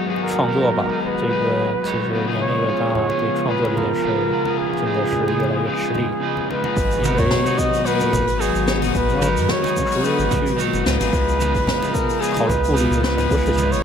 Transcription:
Already playing: analog synth pad D#3 F#3 G#3 B3 F#4
0.06 clean electric guitar G#2 B3 F#4
0.10 clean electric guitar G#4
0.23 muted trumpet A#4
0.47 clean electric guitar G#2 B3 D#4
0.51 clean electric guitar A#4
0.89 clean electric guitar G#2 B3 D#4 G#4
1.06 muted trumpet B4
1.29 clean electric guitar G#2 B3 D#4 G#4
1.83 clean electric guitar G#2 B3 D#4
1.88 clean electric guitar C#5
2.11 clean electric guitar C#3 B3 D#4 F4, analog synth pad C#3 F3 G#3 F4
2.15 clean electric guitar B4
2.26 clean electric guitar C#3 B3 D#4 F4 G#4
2.41 muted trumpet C#5
2.65 clean electric guitar C#3 B3 F4
2.69 clean electric guitar G#4
2.95 muted trumpet C#5, low conga
3.07 clean electric guitar C#3 B3 F4 G#4, muted conga
3.47 clean electric guitar C#3 B3 F4, muted trumpet B4
3.51 clean electric guitar G#4
3.65 muted conga
3.77 muted trumpet A#4, high conga, low conga
4.02 clean electric guitar C#3 B3 F4
4.06 clean electric guitar B4
4.29 clean electric guitar C#3 B3 F4 B4
4.44 clean electric guitar C#3 B3 F4, muted conga
4.48 clean electric guitar G#4
4.58 muted trumpet G#4
4.73 muted conga
4.84 clean electric guitar C#3 B3 D#4 F4 G#4
5.13 low conga
5.26 clean electric guitar C#3 B3 D#4 F4, muted conga
5.30 clean electric guitar G#4
5.40 high conga
5.65 clean electric guitar C#3 B3 D#4 F4 G#4, muted trumpet G#4
5.95 high conga, low conga
6.20 clean electric guitar C#3 B3 D#4 F4
6.24 clean electric guitar B4
6.37 high conga
6.47 clean electric guitar C#3 B3 D#4 F4 B4, muted trumpet B4, muted conga
6.62 clean electric guitar G#2 B3 D#4, muted conga
6.66 clean electric guitar G#4
6.76 sub bass G#1, analog synth pad D#3 F#3 G#3 B3 F#4, kick, open hi-hat, shaker
6.91 shaker
7.02 clean electric guitar B3 D#4 F#4, mid tom, shaker
7.07 clean electric guitar A#4
7.18 sub bass G#2, muted trumpet C#5, kick, open hi-hat, shaker
7.31 snare, open hi-hat, low conga, shaker
7.44 clean electric guitar B3 D#4 F#4 G#4, muted conga, shaker
7.58 muted trumpet D#5, kick, shaker
7.73 open hi-hat, shaker
7.84 clean electric guitar B3 D#4 F#4, muted trumpet B4, open hi-hat, shaker
7.88 clean electric guitar G#4
8.00 muted conga, shaker
8.13 sub bass G#1, kick, high conga, low conga, shaker
8.27 open hi-hat, shaker
8.38 clean electric guitar B3 D#4 F#4 C#5, muted trumpet G#4, open hi-hat, shaker
8.55 sub bass G#1, shaker
8.66 clean electric guitar B3 D#4 F#4, snare, shaker
8.70 clean electric guitar C#5
8.79 clean electric guitar B3 D#4 F#4 G#4, open hi-hat, muted conga, shaker
8.95 sub bass G#1, muted trumpet B4, kick, open hi-hat, shaker
9.09 shaker
9.20 clean electric guitar B3 D#4 F#4 A#4, mid tom, shaker
9.37 sub bass G#2, open hi-hat, shaker
9.49 muted trumpet C#5, snare, open hi-hat, low conga, shaker
9.62 clean electric guitar B3 D#4 F#4, muted conga, shaker
9.66 clean electric guitar G#4
9.77 kick, shaker
9.91 open hi-hat, shaker
10.02 clean electric guitar B3 D#4 F#4, muted trumpet B4, open hi-hat, shaker
10.06 clean electric guitar G#4
10.19 sub bass G#1, shaker
10.31 kick, mid tom, high conga, low conga, shaker
10.46 open hi-hat, shaker
10.56 clean electric guitar B3 D#4 F#4 C#5, open hi-hat, shaker
10.73 sub bass F#1, high conga, shaker
10.84 sub bass C#2, analog synth pad C#3 F3 F4, clean electric guitar B3 D#4 F4 B4, muted trumpet B4, snare, muted conga, shaker
10.98 sub bass G#1, clean electric guitar B3 D#4 F4 G#4, open hi-hat, muted conga, shaker
11.13 sub bass C#2, kick, open hi-hat, shaker
11.29 shaker
11.39 clean electric guitar B3 D#4 F4 G#4, mid tom, shaker
11.55 sub bass G#1, kick, open hi-hat, shaker
11.67 snare, open hi-hat, low conga, shaker
11.80 clean electric guitar B3 D#4 F4 G#4, muted conga, shaker
11.94 muted trumpet A#4, kick, shaker
12.09 open hi-hat, shaker
12.19 clean electric guitar B3 D#4 F4 G#4, muted trumpet G#4, open hi-hat, shaker
12.36 muted conga, shaker
12.48 sub bass C#2, muted trumpet B4, kick, high conga, low conga, shaker
12.64 open hi-hat, shaker
12.74 clean electric guitar B3 D#4 F4 B4, open hi-hat, shaker
12.91 sub bass C#2, shaker
13.02 clean electric guitar B3 D#4 F4 B4, muted trumpet B4, snare, shaker
13.15 clean electric guitar B3 D#4 F4, open hi-hat, muted conga, shaker
13.20 clean electric guitar G#4
13.31 sub bass C#2, kick, open hi-hat, shaker
13.46 muted conga, shaker
13.56 clean electric guitar B3 D#4 F4 G#4, mid tom, shaker
13.72 sub bass G#1, muted trumpet C#5, open hi-hat, shaker

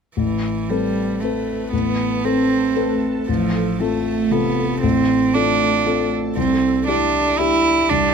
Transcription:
0.15 grand piano A1, cello E3, ambient pad A3 A4 B4
0.70 cello G3, grand piano C4 A4 B4
1.20 cello A3, grand piano C4 A4 B4
1.71 grand piano A1, cello B3
2.24 grand piano C4 A4 B4, cello C4
2.76 grand piano C4 A4 B4
3.28 grand piano A1, cello F3
3.80 cello A3, grand piano C4 F4 A4
4.31 grand piano C3 F4 A4, cello B3
4.81 grand piano A1, cello C4
5.34 grand piano C4 F4 A4, cello D4
5.85 grand piano C4 F4 A4
6.36 grand piano C2, cello C4, ambient pad D4 G4 E5
6.88 cello D4, grand piano D4 E4 G4
7.39 grand piano D4 E4 G4, cello E4
7.89 grand piano C2, cello D4

